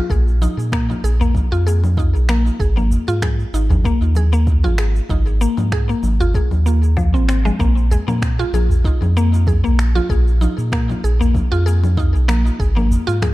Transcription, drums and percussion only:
0.10 kick medium
0.10 cabasa soft
0.28 cabasa soft
0.42 low conga medium
0.42 cabasa medium
0.59 cabasa soft
0.72 finger snap medium
0.72 kick loud
0.72 cabasa soft
0.90 low conga medium
0.90 cabasa soft
1.05 cabasa medium
1.21 udu medium
1.21 cabasa soft
1.35 kick loud
1.35 low conga medium
1.35 cabasa soft
1.53 cabasa soft
1.68 cabasa medium
1.84 low conga medium
1.84 cabasa soft
1.97 kick loud
1.97 cabasa soft
2.16 cabasa soft
2.29 finger snap medium
2.29 low conga medium
2.29 cabasa medium
2.47 cabasa soft
2.60 kick loud
2.60 cabasa soft
2.77 low conga medium
2.77 cabasa soft
2.91 udu medium
2.91 cabasa medium
3.08 cabasa soft
3.22 finger snap medium
3.22 kick loud
3.22 low conga medium
3.22 cabasa soft
3.40 cabasa soft
3.55 cabasa medium
3.70 udu loud
3.70 low conga medium
3.70 cabasa soft
3.85 kick loud
3.85 cabasa soft
4.02 cabasa soft
4.15 low conga medium
4.15 cabasa medium
4.33 cabasa soft
4.47 kick loud
4.47 cabasa soft
4.64 low conga medium
4.64 udu medium
4.64 cabasa soft
4.78 finger snap medium
4.78 cabasa medium
4.96 cabasa soft
5.09 kick loud
5.09 low conga medium
5.09 cabasa soft
5.27 cabasa soft
5.41 cabasa medium
5.57 low conga medium
5.57 cabasa soft
5.72 finger snap medium
5.72 kick loud
5.72 cabasa soft
5.89 cabasa soft
6.03 low conga medium
6.03 cabasa medium
6.21 udu loud
6.21 cabasa soft
6.34 kick loud
6.34 cabasa soft
6.51 low conga medium
6.51 cabasa soft
6.67 cabasa medium
6.84 cabasa soft
6.97 kick loud
6.97 low conga medium
6.97 cabasa soft
7.15 cabasa soft
7.29 finger snap medium
7.29 cabasa medium
7.46 low conga medium
7.46 cabasa soft
7.59 kick loud
7.59 low conga medium
7.59 cabasa soft
7.77 cabasa soft
7.91 udu medium
7.91 cabasa medium
8.08 low conga medium
8.08 cabasa soft
8.22 finger snap medium
8.22 kick loud
8.22 cabasa soft
8.40 cabasa soft
8.54 low conga medium
8.54 cabasa medium
8.70 udu medium
8.70 cabasa soft
8.84 kick medium
8.84 cabasa soft
9.02 low conga medium
9.02 cabasa soft
9.17 cabasa medium
9.34 cabasa soft
9.47 kick medium
9.47 low conga medium
9.47 cabasa soft
9.63 udu medium
9.63 cabasa soft
9.79 finger snap medium
9.79 cabasa medium
9.95 low conga medium
9.95 cabasa soft
10.09 kick medium
10.09 cabasa soft
10.28 cabasa soft
10.41 low conga medium
10.41 cabasa medium
10.59 cabasa soft
10.72 finger snap medium
10.72 kick loud
10.72 cabasa soft
10.90 low conga medium
10.90 cabasa soft
11.05 cabasa medium
11.21 udu medium
11.21 cabasa soft
11.35 kick medium
11.35 low conga medium
11.35 cabasa soft
11.53 cabasa soft
11.68 cabasa medium
11.84 low conga medium
11.84 cabasa soft
11.97 kick loud
11.97 cabasa soft
12.15 cabasa soft
12.29 finger snap medium
12.29 low conga medium
12.29 cabasa medium
12.46 cabasa soft
12.60 kick medium
12.60 cabasa soft
12.77 low conga medium
12.77 cabasa soft
12.91 udu medium
12.91 cabasa medium
13.09 cabasa soft
13.22 finger snap medium
13.22 kick loud
13.22 low conga medium
13.22 cabasa soft

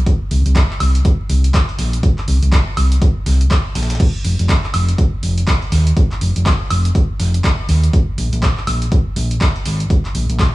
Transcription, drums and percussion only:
0.06 kick loud
0.06 closed hi-hat medium
0.31 closed hi-hat medium
0.31 open hi-hat loud
0.46 closed hi-hat soft
0.46 closed hi-hat medium
0.56 kick loud
0.56 snare loud
0.56 clap loud
0.56 closed hi-hat medium
0.71 clap soft
0.80 closed hi-hat medium
0.80 open hi-hat medium
0.80 high woodblock medium
0.95 closed hi-hat medium
0.95 closed hi-hat soft
1.05 kick loud
1.05 closed hi-hat medium
1.29 closed hi-hat medium
1.29 open hi-hat loud
1.44 closed hi-hat medium
1.54 kick loud
1.54 snare loud
1.54 clap loud
1.54 closed hi-hat medium
1.69 closed hi-hat soft
1.79 snare medium
1.79 closed hi-hat medium
1.79 open hi-hat medium
1.93 closed hi-hat medium
2.03 kick loud
2.03 closed hi-hat medium
2.18 clap soft
2.18 closed hi-hat soft
2.28 closed hi-hat medium
2.28 open hi-hat loud
2.43 closed hi-hat medium
2.52 kick loud
2.52 snare loud
2.52 clap loud
2.52 closed hi-hat medium
2.77 closed hi-hat medium
2.77 open hi-hat medium
2.77 high woodblock medium
2.92 closed hi-hat soft
2.92 closed hi-hat medium
3.02 kick loud
3.02 closed hi-hat medium
3.26 snare medium
3.26 closed hi-hat medium
3.26 open hi-hat loud
3.41 closed hi-hat medium
3.51 kick loud
3.51 snare loud
3.51 clap loud
3.51 closed hi-hat medium
3.75 snare medium
3.75 closed hi-hat medium
3.75 open hi-hat medium
3.83 snare medium
3.83 closed hi-hat medium
3.90 snare medium
3.90 closed hi-hat medium
3.95 snare medium
3.95 closed hi-hat medium
4.00 kick loud
4.00 closed hi-hat medium
4.00 crash medium
4.25 closed hi-hat medium
4.25 open hi-hat loud
4.39 closed hi-hat soft
4.39 closed hi-hat medium
4.49 kick loud
4.49 snare loud
4.49 clap loud
4.49 closed hi-hat medium
4.64 clap soft
4.74 closed hi-hat medium
4.74 open hi-hat medium
4.74 high woodblock medium
4.88 closed hi-hat medium
4.88 closed hi-hat soft
4.98 kick loud
4.98 closed hi-hat medium
5.23 closed hi-hat medium
5.23 open hi-hat loud
5.38 closed hi-hat medium
5.47 kick loud
5.47 snare loud
5.47 clap loud
5.47 closed hi-hat medium
5.62 closed hi-hat soft
5.72 snare medium
5.72 closed hi-hat medium
5.72 open hi-hat medium
5.87 closed hi-hat medium
5.97 kick loud
5.97 closed hi-hat medium
6.11 clap soft
6.11 closed hi-hat soft
6.21 closed hi-hat medium
6.21 open hi-hat loud
6.36 closed hi-hat medium
6.46 kick loud
6.46 snare loud
6.46 clap loud
6.46 closed hi-hat medium
6.70 closed hi-hat medium
6.70 open hi-hat medium
6.70 high woodblock medium
6.85 closed hi-hat medium
6.85 closed hi-hat soft
6.95 kick loud
6.95 closed hi-hat medium
7.20 snare medium
7.20 closed hi-hat medium
7.20 open hi-hat loud
7.34 closed hi-hat medium
7.44 kick loud
7.44 snare loud
7.44 clap loud
7.44 closed hi-hat medium
7.69 snare soft
7.69 closed hi-hat medium
7.69 open hi-hat medium
7.84 closed hi-hat medium
7.93 kick loud
7.93 closed hi-hat medium
7.93 closed hi-hat soft
8.18 closed hi-hat medium
8.18 open hi-hat loud
8.33 closed hi-hat soft
8.33 closed hi-hat medium
8.42 kick loud
8.42 snare loud
8.42 clap loud
8.42 closed hi-hat medium
8.42 closed hi-hat soft
8.57 clap soft
8.67 closed hi-hat medium
8.67 open hi-hat loud
8.67 high woodblock medium
8.82 closed hi-hat soft
8.82 closed hi-hat medium
8.92 kick loud
8.92 closed hi-hat medium
9.16 closed hi-hat medium
9.16 open hi-hat loud
9.31 closed hi-hat medium
9.41 kick loud
9.41 snare loud
9.41 clap loud
9.41 closed hi-hat medium
9.41 closed hi-hat soft
9.56 closed hi-hat soft
9.66 snare medium
9.66 closed hi-hat medium
9.66 open hi-hat loud
9.80 closed hi-hat medium
9.90 kick loud
9.90 closed hi-hat medium
9.90 closed hi-hat soft
10.05 clap soft
10.05 closed hi-hat soft
10.15 closed hi-hat medium
10.15 open hi-hat loud
10.29 closed hi-hat medium
10.39 kick loud
10.39 snare loud
10.39 clap loud
10.39 closed hi-hat medium
10.39 closed hi-hat soft

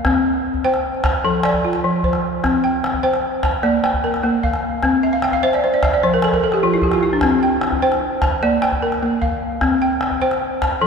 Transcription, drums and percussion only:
0.05 calabash thump medium
0.05 calabash click medium
0.54 calabash thump medium
0.65 calabash click soft
0.74 calabash click medium
0.94 calabash click soft
1.04 calabash thump medium
1.04 calabash click medium
1.43 calabash click medium
1.53 calabash thump medium
1.53 calabash click soft
1.64 calabash click soft
1.73 calabash click medium
2.03 calabash thump medium
2.13 calabash click medium
2.44 calabash thump medium
2.44 calabash click medium
2.84 calabash click medium
2.94 calabash thump soft
3.14 calabash click soft
3.43 calabash thump medium
3.43 calabash click medium
3.63 calabash click soft
3.84 calabash click medium
3.94 calabash thump medium
4.14 calabash click medium
4.43 calabash thump medium
4.43 calabash click soft
4.54 calabash click medium
4.83 calabash thump medium
4.83 calabash click medium
5.22 calabash click medium
5.32 calabash thump soft
5.53 calabash click medium
5.83 calabash thump medium
5.83 calabash click medium
6.02 calabash click soft
6.22 calabash click medium
6.33 calabash thump medium
6.52 calabash click medium
6.82 calabash thump medium
6.82 calabash click soft
6.92 calabash click medium
7.21 calabash thump medium
7.21 calabash click medium
7.61 calabash click medium
7.72 calabash thump medium
7.92 calabash click medium
8.22 calabash thump medium
8.22 calabash click medium
8.43 calabash click soft
8.62 calabash click medium
8.72 calabash thump medium
8.92 calabash click soft
9.22 calabash thump medium
9.22 calabash click soft
9.61 calabash thump medium
9.61 calabash click medium
10.01 calabash click medium
10.11 calabash thump medium
10.31 calabash click medium
10.62 calabash thump medium
10.62 calabash click medium
10.71 calabash click soft
10.81 calabash click soft

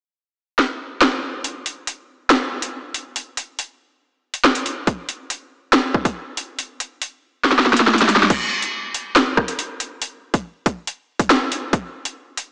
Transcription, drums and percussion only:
0.59 snare medium
1.02 snare loud
1.44 closed hi-hat medium
1.66 closed hi-hat medium
1.87 closed hi-hat medium
2.30 snare loud
2.30 closed hi-hat medium
2.62 closed hi-hat medium
2.94 closed hi-hat medium
3.16 closed hi-hat medium
3.37 closed hi-hat medium
3.59 closed hi-hat medium
4.34 closed hi-hat medium
4.45 snare loud
4.55 closed hi-hat medium
4.66 closed hi-hat medium
4.87 kick loud
4.87 closed hi-hat medium
5.09 closed hi-hat medium
5.30 closed hi-hat medium
5.73 snare loud
5.73 closed hi-hat medium
5.94 kick loud
6.05 kick medium
6.05 closed hi-hat medium
6.37 closed hi-hat medium
6.59 closed hi-hat medium
6.80 closed hi-hat medium
7.02 closed hi-hat medium
7.44 snare medium
7.52 snare soft
7.59 snare medium
7.66 snare medium
7.73 snare medium
7.73 closed hi-hat medium
7.80 snare medium
7.87 snare medium
7.94 snare medium
7.94 closed hi-hat medium
8.02 snare medium
8.09 snare medium
8.09 closed hi-hat medium
8.16 snare loud
8.23 snare medium
8.30 kick loud
8.30 closed hi-hat medium
8.30 crash loud
8.62 closed hi-hat medium
8.94 closed hi-hat medium
9.16 snare loud
9.16 closed hi-hat medium
9.37 kick loud
9.37 cross-stick medium
9.48 closed hi-hat medium
9.59 closed hi-hat medium
9.80 closed hi-hat medium
10.02 closed hi-hat medium
10.34 kick medium
10.34 closed hi-hat medium
10.66 kick loud
10.66 closed hi-hat medium
10.87 closed hi-hat medium
11.19 kick medium
11.19 closed hi-hat medium
11.30 snare loud
11.30 closed hi-hat medium
11.52 closed hi-hat medium
11.73 kick loud
11.73 closed hi-hat medium
12.05 closed hi-hat medium
12.37 closed hi-hat medium

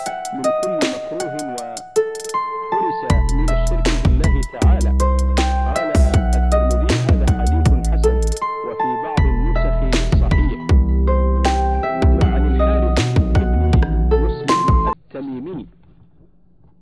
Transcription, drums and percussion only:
0.06 closed hi-hat medium
0.25 closed hi-hat medium
0.44 closed hi-hat medium
0.63 closed hi-hat medium
0.82 snare loud
0.82 closed hi-hat medium
1.20 closed hi-hat medium
1.39 closed hi-hat medium
1.58 closed hi-hat medium
1.77 closed hi-hat medium
1.96 closed hi-hat medium
2.15 closed hi-hat soft
2.20 closed hi-hat medium
2.24 closed hi-hat medium
2.29 closed hi-hat medium
3.10 kick loud
3.10 closed hi-hat medium
3.29 closed hi-hat medium
3.48 closed hi-hat medium
3.67 closed hi-hat medium
3.86 snare loud
3.86 closed hi-hat medium
4.05 kick medium
4.24 kick medium
4.24 closed hi-hat medium
4.43 closed hi-hat medium
4.62 kick loud
4.62 closed hi-hat medium
4.81 closed hi-hat medium
5.00 closed hi-hat medium
5.19 closed hi-hat medium
5.38 snare loud
5.38 closed hi-hat medium
5.76 closed hi-hat medium
5.95 kick medium
5.95 open hi-hat medium
6.14 kick loud
6.14 closed hi-hat medium
6.33 closed hi-hat medium
6.52 closed hi-hat medium
6.71 closed hi-hat medium
6.90 snare loud
6.90 closed hi-hat medium
7.09 kick medium
7.28 kick medium
7.28 closed hi-hat medium
7.47 closed hi-hat medium
7.66 kick loud
7.66 closed hi-hat medium
7.85 closed hi-hat medium
8.04 closed hi-hat medium
8.22 closed hi-hat soft
8.27 closed hi-hat medium
8.32 closed hi-hat medium
8.37 closed hi-hat medium
9.17 kick loud
9.93 snare loud
10.12 kick medium
10.31 kick medium
10.69 kick loud
11.45 snare loud
12.02 kick loud
12.21 kick loud
12.97 snare loud
13.16 kick medium
13.35 kick medium
13.73 kick loud
13.83 cross-stick medium
14.49 snare loud
14.68 kick medium

